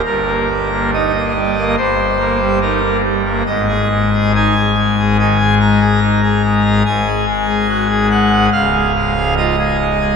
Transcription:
0.05 G1 G2 A#4
0.27 A#3
0.49 G3
0.71 A#3
0.94 D#4 D#5
1.14 A#3
1.36 G3
1.57 A#3
1.77 G1 G2 C5
1.99 G3
2.19 A#3
2.41 G3
2.61 D#4 A#4
2.83 A#3
3.04 G3
3.25 A#3
3.46 G#1 G#2 D#5
3.68 G#4
3.91 G#3
4.13 G#4
4.35 D#4 G#5
4.56 G#4
4.76 G#3
4.99 G#4
5.19 D#3 G#5
5.39 G#4
5.60 G#3 A#5
5.80 G#4
6.02 D#4
6.23 G#4
6.44 G#3
6.65 G#4
6.85 G#1 G#2 G#5
7.07 G#4
7.28 G#3
7.49 G#4
7.69 F#4
7.90 G#4
8.11 G#3 F#5
8.32 G#4
8.52 C#1 C#2 F5
8.74 G#4
8.95 G#3
9.16 G#4
9.37 F4 D#5
9.58 G#4
9.79 G#3
10.01 G#4

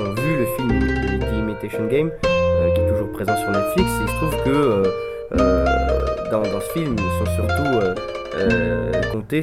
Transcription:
0.05 D5
0.17 F4 G#4 C5
0.58 A#4
0.69 C2 C4 G4
0.81 G4
0.88 G4
0.96 G4
1.02 G4
1.07 G4
1.21 A#4 C5 E5
1.73 A#4 C5 E5
2.23 F2 F3 C5
2.76 D#4 F4 A4
3.27 D#4 F4 A4 F5
3.54 D#5
3.78 A#1 A#3 A#4
4.07 C5
4.31 G#4 A#4 D5
4.38 A#4
4.45 A#4
4.54 A#4
4.63 A#4
4.71 A#4
4.82 G#4 A#4 D5
5.34 C2 C4
5.38 D#5
5.66 F5
5.87 A#4 C5 D#5
6.00 D#5
6.07 D#5
6.17 D#5
6.25 D#5
6.33 D#5
6.41 A#4 C5 D5 D#5
6.52 D5
6.60 D5
6.70 D5
6.77 D5
6.85 D5
6.91 F2 F3
6.98 C5
7.25 D#5
7.42 F4 G#4 C5
7.49 F5
7.57 F5
7.65 F5
7.72 F5
7.81 F5
7.85 F5
7.95 F4 G#4 C5 D5
8.08 D5
8.15 D5
8.25 D5
8.32 D5
8.38 D5
8.45 A#1 A#3
8.50 C5
8.93 D#5
8.99 G#4 A#4 D5

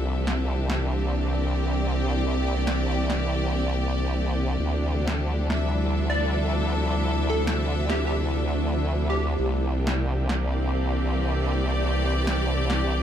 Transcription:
Already playing: C2 C3 E3 A#3 C4 D4 A4 E5
0.15 G4
0.27 snare
0.70 snare
0.99 D5
2.67 snare
3.10 snare
4.60 D2 C3 F3 G3 D4 E4
5.01 A4
5.08 snare
5.50 E5, snare
6.10 D5
7.00 A3
7.30 A4
7.47 snare
7.90 G4, snare
8.07 G4
9.10 G4
9.39 C2 E3 A#3 C4 D4
9.76 G4
9.87 snare
10.29 snare
10.42 D5
11.80 C4
12.27 snare
12.70 snare

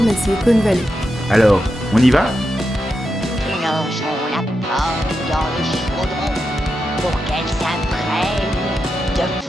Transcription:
0.09 E1 E2 B2 F#5, snare, open hi-hat
0.25 E2 B2 E3, kick
0.41 E1 E2 B2 E5, kick, open hi-hat
0.55 B1 E2 B2
0.71 E1 E2 B2 B4, snare, open hi-hat
0.87 E1 E2 B2 E3, kick
1.02 E1 E2 B2 B4, kick, open hi-hat
1.17 E1 E2 B2
1.34 E1 E2 B2, snare, open hi-hat
1.50 E2 B2 E3, kick
1.65 E1 E2 B2, kick, open hi-hat
1.79 B1 E2 B2
1.95 E1 E2 B2, snare, open hi-hat
2.12 C2 C3 G3 C4, kick
2.26 C2 C3 G3 D5, open hi-hat
2.42 C2 C3 G3
2.58 C2 C3 G3 E5, snare, open hi-hat
2.75 C3 G3 C4, kick
2.89 C2 C3 G3 F#5, kick, open hi-hat
3.05 G2 C3 G3 E5
3.21 C2 C3 G3 E5, snare, open hi-hat
3.37 G1 C3 G3 C4, kick
3.53 A2 E3 A3 A4
3.69 A2 E3
3.85 A2 E3
4.00 A2 E3 A3
4.16 B2 F#3 B3
4.32 B2 F#3
4.47 B2 F#3
4.63 B2 F#3 B3
4.78 E1 E2 B2 E3, kick, crash
4.94 E1 E2 B2 E3
5.02 kick
5.09 E1 E2 B2 E3 C#5, snare, crash
5.25 E1 E2 B2 E3
5.33 kick
5.40 E1 E2 B2 E3 B4, kick, crash
5.56 E2 B2 E3 D5
5.72 B1 E2 B2 E3, snare, crash
5.87 C#2 E2 B2 E3 E5, kick
6.03 D2 D3 A3 D4 F#5, kick, crash
6.19 D2 D3 A3 D4
6.27 kick
6.35 D2 D3 A3 D4, snare, crash
6.51 D2 D3 A3 D4
6.58 kick
6.65 D2 D3 A3 D4, kick, crash
6.82 D2 D3 A3 D4
6.97 G#1 D3 A3 D4, snare, crash
7.13 D3 A3 D4, kick
7.28 A1 A2 E3 A3, kick, crash
7.43 A1 A2 E3 A3
7.52 kick
7.60 A1 A2 E3 A3 A5, snare, crash
7.75 A1 A2 E3 A3
7.83 kick
7.90 A1 A2 E3 A3 F#5, kick, crash
8.06 A2 E3 A3
8.21 E1 A2 E3 A3 E5, snare, crash
8.36 A1 A2 E3 A3, kick
8.52 B1 B2 F#3 B3 E5, kick, crash
8.68 B1 B2 F#3 B3
8.77 kick
8.84 B1 B2 F#3 B3 D5, snare, crash
9.00 B1 B2 F#3 B3
9.08 kick
9.15 B1 B2 F#3 B3, kick, crash
9.31 B1 B2 F#3 B3

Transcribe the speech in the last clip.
de la Silicon Valley. Alors, on y va? Plongeons la pomme dans le chaudron pour qu'elle s'imprègne de